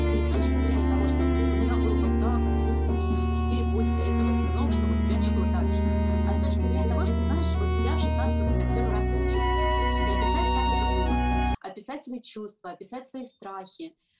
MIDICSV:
0, 0, Header, 1, 7, 480
1, 0, Start_track
1, 0, Key_signature, 5, "major"
1, 0, Tempo, 859599
1, 185, Time_signature, 3, 2, 24, 8
1, 2105, Tempo, 895522
1, 2585, Tempo, 964630
1, 3545, Tempo, 937500
1, 4505, Tempo, 874636
1, 6194, End_track
2, 0, Start_track
2, 0, Title_t, "Vibraphone"
2, 0, Program_c, 0, 11
2, 4504, Note_on_c, 0, 71, 70
2, 4577, Note_off_c, 0, 71, 0
2, 4627, Note_on_c, 0, 78, 56
2, 4699, Note_off_c, 0, 78, 0
2, 4864, Note_on_c, 0, 71, 78
2, 4937, Note_off_c, 0, 71, 0
2, 4985, Note_on_c, 0, 78, 53
2, 5058, Note_off_c, 0, 78, 0
2, 5106, Note_on_c, 0, 75, 54
2, 5178, Note_off_c, 0, 75, 0
2, 5225, Note_on_c, 0, 71, 73
2, 5298, Note_off_c, 0, 71, 0
2, 5344, Note_on_c, 0, 75, 46
2, 5416, Note_off_c, 0, 75, 0
2, 5460, Note_on_c, 0, 75, 57
2, 5534, Note_off_c, 0, 75, 0
2, 5583, Note_on_c, 0, 71, 79
2, 5656, Note_off_c, 0, 71, 0
2, 5697, Note_on_c, 0, 78, 60
2, 5772, Note_off_c, 0, 78, 0
2, 5821, Note_on_c, 0, 75, 57
2, 5894, Note_off_c, 0, 75, 0
2, 5944, Note_on_c, 0, 71, 73
2, 6016, Note_off_c, 0, 71, 0
2, 6062, Note_on_c, 0, 78, 52
2, 6135, Note_off_c, 0, 78, 0
2, 6194, End_track
3, 0, Start_track
3, 0, Title_t, "Viola"
3, 0, Program_c, 1, 41
3, 4506, Note_on_c, 1, 66, 65
3, 6194, Note_off_c, 1, 66, 0
3, 6194, End_track
4, 0, Start_track
4, 0, Title_t, "Violin"
4, 0, Program_c, 2, 40
4, 0, Note_on_c, 2, 65, 61
4, 185, Note_on_c, 2, 64, 55
4, 194, Note_off_c, 2, 65, 0
4, 416, Note_on_c, 2, 62, 61
4, 425, Note_off_c, 2, 64, 0
4, 661, Note_on_c, 2, 64, 55
4, 670, Note_off_c, 2, 62, 0
4, 903, Note_on_c, 2, 65, 52
4, 912, Note_off_c, 2, 64, 0
4, 1141, Note_on_c, 2, 67, 59
4, 1150, Note_off_c, 2, 65, 0
4, 1619, Note_off_c, 2, 67, 0
4, 1622, Note_on_c, 2, 66, 51
4, 2099, Note_off_c, 2, 66, 0
4, 2105, Note_on_c, 2, 66, 52
4, 2576, Note_off_c, 2, 66, 0
4, 2590, Note_on_c, 2, 64, 52
4, 2820, Note_on_c, 2, 63, 50
4, 2827, Note_off_c, 2, 64, 0
4, 3057, Note_off_c, 2, 63, 0
4, 3060, Note_on_c, 2, 63, 46
4, 3489, Note_off_c, 2, 63, 0
4, 3544, Note_on_c, 2, 63, 52
4, 3787, Note_on_c, 2, 64, 51
4, 3794, Note_off_c, 2, 63, 0
4, 4028, Note_on_c, 2, 66, 62
4, 4036, Note_off_c, 2, 64, 0
4, 4270, Note_on_c, 2, 63, 49
4, 4278, Note_off_c, 2, 66, 0
4, 4505, Note_off_c, 2, 63, 0
4, 4986, Note_on_c, 2, 83, 93
4, 5461, Note_on_c, 2, 82, 99
4, 5469, Note_off_c, 2, 83, 0
4, 5934, Note_off_c, 2, 82, 0
4, 5937, Note_on_c, 2, 80, 98
4, 6194, Note_off_c, 2, 80, 0
4, 6194, End_track
5, 0, Start_track
5, 0, Title_t, "Cello"
5, 0, Program_c, 3, 42
5, 0, Note_on_c, 3, 62, 83
5, 183, Note_off_c, 3, 62, 0
5, 188, Note_on_c, 3, 60, 96
5, 1137, Note_on_c, 3, 58, 72
5, 1145, Note_off_c, 3, 60, 0
5, 1616, Note_off_c, 3, 58, 0
5, 2101, Note_on_c, 3, 58, 84
5, 2585, Note_on_c, 3, 56, 74
5, 2593, Note_off_c, 3, 58, 0
5, 3055, Note_off_c, 3, 56, 0
5, 3058, Note_on_c, 3, 56, 74
5, 3543, Note_on_c, 3, 54, 56
5, 3551, Note_off_c, 3, 56, 0
5, 4270, Note_off_c, 3, 54, 0
5, 4508, Note_on_c, 3, 63, 70
5, 4745, Note_on_c, 3, 66, 88
5, 4753, Note_off_c, 3, 63, 0
5, 5947, Note_on_c, 3, 63, 81
5, 5955, Note_off_c, 3, 66, 0
5, 6194, Note_off_c, 3, 63, 0
5, 6194, End_track
6, 0, Start_track
6, 0, Title_t, "Felt piano"
6, 0, Program_c, 4, 0
6, 0, Control_c, 4, 64, 127
6, 0, Note_on_c, 4, 38, 49
6, 0, Note_on_c, 4, 50, 48
6, 0, Note_on_c, 4, 58, 47
6, 0, Note_on_c, 4, 65, 45
6, 0, Note_on_c, 4, 70, 42
6, 72, Note_off_c, 4, 58, 0
6, 72, Note_on_c, 4, 58, 44
6, 142, Note_off_c, 4, 50, 0
6, 164, Note_off_c, 4, 38, 0
6, 194, Control_c, 4, 64, 0
6, 194, Note_on_c, 4, 38, 57
6, 196, Note_off_c, 4, 70, 0
6, 198, Note_off_c, 4, 65, 0
6, 260, Note_off_c, 4, 58, 0
6, 291, Control_c, 4, 64, 127
6, 312, Note_on_c, 4, 50, 41
6, 429, Note_on_c, 4, 65, 47
6, 499, Note_off_c, 4, 50, 0
6, 545, Note_on_c, 4, 50, 48
6, 616, Note_off_c, 4, 65, 0
6, 666, Note_on_c, 4, 53, 45
6, 734, Note_off_c, 4, 50, 0
6, 776, Note_on_c, 4, 70, 42
6, 854, Note_off_c, 4, 53, 0
6, 892, Note_on_c, 4, 58, 50
6, 968, Note_off_c, 4, 70, 0
6, 1013, Note_on_c, 4, 50, 43
6, 1086, Note_off_c, 4, 58, 0
6, 1133, Note_on_c, 4, 65, 50
6, 1206, Note_off_c, 4, 50, 0
6, 1252, Note_on_c, 4, 58, 45
6, 1326, Note_off_c, 4, 65, 0
6, 1374, Note_on_c, 4, 50, 48
6, 1445, Note_off_c, 4, 58, 0
6, 1491, Note_on_c, 4, 58, 44
6, 1567, Note_off_c, 4, 50, 0
6, 1599, Note_off_c, 4, 38, 0
6, 1611, Note_on_c, 4, 39, 52
6, 1615, Note_off_c, 4, 58, 0
6, 1627, Control_c, 4, 64, 0
6, 1733, Note_on_c, 4, 46, 43
6, 1735, Control_c, 4, 64, 127
6, 1851, Note_on_c, 4, 66, 43
6, 1931, Note_off_c, 4, 46, 0
6, 1967, Note_on_c, 4, 46, 42
6, 2052, Note_off_c, 4, 66, 0
6, 2097, Note_on_c, 4, 66, 44
6, 2169, Note_off_c, 4, 46, 0
6, 2217, Note_on_c, 4, 70, 39
6, 2292, Note_off_c, 4, 66, 0
6, 2341, Note_on_c, 4, 58, 42
6, 2412, Note_off_c, 4, 70, 0
6, 2462, Note_on_c, 4, 46, 40
6, 2536, Note_off_c, 4, 58, 0
6, 2579, Note_on_c, 4, 66, 42
6, 2654, Note_off_c, 4, 46, 0
6, 2694, Note_on_c, 4, 58, 38
6, 2768, Note_off_c, 4, 66, 0
6, 2811, Note_on_c, 4, 46, 41
6, 2886, Note_off_c, 4, 58, 0
6, 2930, Note_on_c, 4, 58, 37
6, 3006, Note_off_c, 4, 46, 0
6, 3036, Note_off_c, 4, 39, 0
6, 3053, Note_on_c, 4, 39, 46
6, 3067, Control_c, 4, 64, 0
6, 3128, Note_off_c, 4, 58, 0
6, 3161, Control_c, 4, 64, 127
6, 3177, Note_on_c, 4, 46, 38
6, 3296, Note_on_c, 4, 66, 38
6, 3374, Note_off_c, 4, 46, 0
6, 3418, Note_on_c, 4, 46, 34
6, 3494, Note_off_c, 4, 66, 0
6, 3540, Note_on_c, 4, 66, 38
6, 3617, Note_off_c, 4, 46, 0
6, 3672, Note_on_c, 4, 70, 37
6, 3740, Note_off_c, 4, 66, 0
6, 3791, Note_on_c, 4, 58, 40
6, 3865, Note_off_c, 4, 70, 0
6, 3918, Note_on_c, 4, 46, 37
6, 3984, Note_off_c, 4, 58, 0
6, 4034, Note_on_c, 4, 66, 43
6, 4106, Note_off_c, 4, 46, 0
6, 4150, Note_on_c, 4, 58, 38
6, 4224, Note_off_c, 4, 66, 0
6, 4278, Note_on_c, 4, 46, 41
6, 4342, Note_off_c, 4, 58, 0
6, 4394, Note_on_c, 4, 58, 37
6, 4463, Note_off_c, 4, 46, 0
6, 4482, Note_off_c, 4, 39, 0
6, 4507, Note_off_c, 4, 58, 0
6, 4508, Note_on_c, 4, 35, 59
6, 4515, Control_c, 4, 64, 0
6, 4614, Control_c, 4, 64, 127
6, 4625, Note_on_c, 4, 42, 47
6, 4747, Note_on_c, 4, 66, 53
6, 4820, Note_off_c, 4, 42, 0
6, 4871, Note_on_c, 4, 42, 51
6, 4940, Note_off_c, 4, 66, 0
6, 4992, Note_on_c, 4, 66, 49
6, 5062, Note_off_c, 4, 42, 0
6, 5118, Note_on_c, 4, 75, 47
6, 5181, Note_off_c, 4, 66, 0
6, 5232, Note_on_c, 4, 59, 53
6, 5304, Note_off_c, 4, 75, 0
6, 5343, Note_on_c, 4, 42, 49
6, 5421, Note_off_c, 4, 59, 0
6, 5466, Note_on_c, 4, 66, 51
6, 5536, Note_off_c, 4, 42, 0
6, 5578, Note_on_c, 4, 59, 51
6, 5657, Note_off_c, 4, 66, 0
6, 5706, Note_on_c, 4, 42, 55
6, 5774, Note_off_c, 4, 59, 0
6, 5822, Note_on_c, 4, 59, 55
6, 5898, Note_off_c, 4, 42, 0
6, 5924, Note_off_c, 4, 35, 0
6, 5947, Note_on_c, 4, 35, 59
6, 5955, Control_c, 4, 64, 0
6, 6015, Note_off_c, 4, 59, 0
6, 6055, Control_c, 4, 64, 127
6, 6064, Note_on_c, 4, 42, 49
6, 6194, Note_off_c, 4, 35, 0
6, 6194, Note_off_c, 4, 42, 0
6, 6194, End_track
7, 0, Start_track
7, 0, Title_t, "Sub bass"
7, 0, Program_c, 5, 38
7, 0, Note_on_c, 5, 38, 60
7, 1614, Note_on_c, 5, 39, 64
7, 1623, Note_off_c, 5, 38, 0
7, 4502, Note_off_c, 5, 39, 0
7, 4505, Note_on_c, 5, 35, 72
7, 6194, Note_off_c, 5, 35, 0
7, 6194, End_track
0, 0, End_of_file